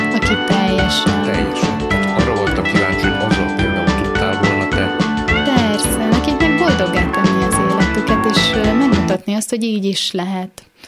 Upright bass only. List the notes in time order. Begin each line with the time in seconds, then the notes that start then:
Already playing: A2
0.11 muted upright bass stroke
0.22 F#2
0.40 muted upright bass stroke
0.50 B1
0.68 D2
0.78 D2
0.96 muted upright bass stroke
1.07 F#2
1.23 muted upright bass stroke
1.34 B1
1.52 muted upright bass stroke
1.62 F#1
1.80 muted upright bass stroke
1.90 G1
2.07 B1
2.18 D2
2.35 muted upright bass stroke
2.47 B1
2.64 muted upright bass stroke
2.75 E1
2.92 G1
3.03 G1
3.20 muted upright bass stroke
3.31 B1
3.48 muted upright bass stroke
3.59 E1
3.77 muted upright bass stroke
3.88 C#2
4.04 muted upright bass stroke
4.15 D2
4.33 F#2
4.43 A2
4.60 muted upright bass stroke
4.72 F#2
4.89 muted upright bass stroke
4.99 B1
5.17 D2
5.28 D2
5.45 muted upright bass stroke
5.56 F#2
5.73 muted upright bass stroke
5.84 B1
6.01 muted upright bass stroke
6.12 D2
6.30 muted upright bass stroke
6.40 A1
6.58 C#2
6.68 E2
6.85 muted upright bass stroke
6.96 C#2
7.14 muted upright bass stroke
7.25 G1
7.42 A1
7.52 A1
7.70 muted upright bass stroke
7.81 C#2
7.98 muted upright bass stroke
8.08 G1
8.26 muted upright bass stroke
8.37 A1
8.54 muted upright bass stroke
8.64 A1
8.82 C#2
8.92 E2
9.09 muted upright bass stroke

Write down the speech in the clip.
Aki teljesen. Teljesen. Tehát arra voltam kíváncsi, hogy azzal például tudtál volna te Persze, nekik meg boldoggá tenni az életüket, és megmutatni azt, hogy így is lehet